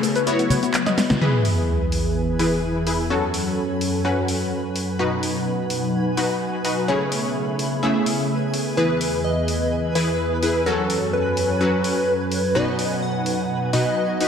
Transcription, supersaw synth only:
0.00 0.24 C#3 medium
0.00 0.24 A3 medium
0.00 0.24 C#4 medium
0.00 0.24 E4 medium
0.00 0.24 G#4 medium
0.00 0.24 C#5 loud
0.27 1.19 B3 medium
0.27 1.19 E4 medium
0.27 1.19 F#4 medium
0.27 1.19 C#5 medium
1.21 2.37 E3 medium
1.21 2.37 E4 medium
1.21 2.37 G#4 medium
1.21 2.37 B4 loud
2.39 2.84 E3 medium
2.39 2.84 E4 medium
2.39 2.84 G#4 medium
2.39 2.84 B4 medium
2.87 3.08 E4 medium
2.87 3.08 G#4 medium
2.87 3.08 B4 medium
3.10 4.02 F#3 loud
3.10 4.02 C#4 medium
3.10 4.02 F#4 medium
3.10 4.02 A4 loud
4.05 4.97 F#3 medium
4.05 4.97 C#4 medium
4.05 4.97 F#4 medium
4.05 4.97 B4 medium
4.99 6.15 B2 medium
4.99 6.15 D#4 medium
4.99 6.15 F#4 medium
4.99 6.15 B4 loud
6.17 6.62 B2 medium
6.17 6.62 D#4 medium
6.17 6.62 F#4 medium
6.17 6.62 B4 medium
6.65 6.86 D#4 medium
6.65 6.86 F#4 medium
6.65 6.86 B4 medium
6.88 7.80 C#3 medium
6.88 7.80 A3 medium
6.88 7.80 C#4 medium
6.88 7.80 E4 medium
6.88 7.80 G#4 medium
6.88 7.80 C#5 loud
7.83 8.75 C#3 medium
7.83 8.75 A3 medium
7.83 8.75 C#4 medium
7.83 8.75 E4 medium
7.83 8.75 G#4 medium
7.83 8.75 E5 medium
8.77 9.93 E3 medium
8.77 9.93 E4 medium
8.77 9.93 G#4 medium
8.77 9.93 B4 loud
9.95 10.40 E3 medium
9.95 10.40 E4 medium
9.95 10.40 G#4 medium
9.95 10.40 B4 medium
10.43 10.64 E4 medium
10.43 10.64 G#4 medium
10.43 10.64 B4 medium
10.66 11.58 F#3 medium
10.66 11.58 C#4 medium
10.66 11.58 F#4 medium
10.66 11.58 A4 loud
11.61 12.53 F#3 medium
11.61 12.53 C#4 medium
11.61 12.53 F#4 medium
11.61 12.53 B4 medium
12.55 13.71 B2 medium
12.55 13.71 D#4 medium
12.55 13.71 F#4 medium
12.55 13.71 B4 loud
13.73 14.18 B2 medium
13.73 14.18 D#4 medium
13.73 14.18 F#4 medium
13.73 14.18 B4 medium
14.21 14.28 D#4 medium
14.21 14.28 F#4 medium
14.21 14.28 B4 medium

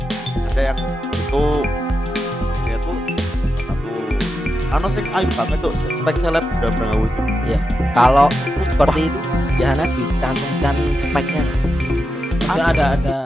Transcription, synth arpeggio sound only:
0.01 0.10 C3 medium
0.26 0.32 C3 loud
0.36 0.46 F4 loud
0.62 0.77 C4 medium
0.78 0.84 F3 medium
0.87 0.97 F3 medium
1.03 1.09 C4 medium
1.13 1.28 C3 medium
1.39 1.49 C3 loud
1.55 1.61 F4 loud
1.80 1.89 C4 medium
1.90 2.00 F3 medium
2.06 2.12 F3 medium
2.16 2.26 C4 medium
2.31 2.41 C3 medium
2.57 2.63 C3 loud
2.67 2.77 F4 loud
2.92 3.08 C4 medium
3.08 3.15 F3 medium
3.18 3.28 F3 medium
3.34 3.40 C4 medium
3.44 3.59 C3 medium
3.69 3.79 C3 loud
3.85 3.91 F4 medium
4.11 4.20 C4 medium
4.20 4.31 F3 medium
4.36 4.43 F3 medium
4.46 4.56 C4 medium
4.62 4.71 C3 medium
4.88 4.94 C3 loud
4.97 5.08 F4 loud
5.23 5.38 C4 medium
5.39 5.45 F3 medium
5.49 5.59 F3 medium
5.65 5.71 C4 medium
5.74 5.89 C3 medium
6.00 6.10 C3 loud
6.16 6.22 F4 loud
6.42 6.51 C4 medium
6.51 6.61 F3 medium
6.67 6.73 F3 medium
6.77 6.87 C4 medium
6.93 7.02 C3 medium
7.18 7.22 C4 medium
7.28 7.38 G#3 loud
7.54 7.64 F3 medium
7.70 7.76 A#3 medium
7.79 7.90 F3 medium
7.95 8.02 C4 medium
8.05 8.20 C3 medium
8.21 8.30 F3 loud
8.31 8.41 C3 loud
8.47 8.53 F4 medium
8.72 8.82 C4 medium
8.82 8.92 F3 medium
8.98 9.04 F3 medium
9.08 9.18 C4 medium
9.24 9.33 C3 medium
9.33 9.48 F3 loud
9.49 9.55 C3 loud
9.59 9.69 F4 loud
9.85 10.00 C4 medium
10.01 10.07 F3 medium
10.10 10.20 F3 medium
10.26 10.32 C4 medium
10.36 10.51 C3 medium
10.52 10.61 F3 loud
10.62 10.72 C3 loud
10.78 10.84 F4 loud
11.03 11.12 C4 medium
11.13 11.23 F3 medium
11.29 11.35 F3 medium
11.39 11.49 C4 medium
11.54 11.64 C3 medium
11.64 11.79 F3 loud
11.80 11.86 C3 loud
11.90 12.00 F4 loud
12.15 12.31 C4 medium
12.31 12.38 F3 medium
12.41 12.51 F3 medium
12.57 12.63 C4 medium
12.67 12.82 C3 medium
12.83 12.92 F3 loud
12.92 13.02 C3 loud
13.08 13.13 F4 loud

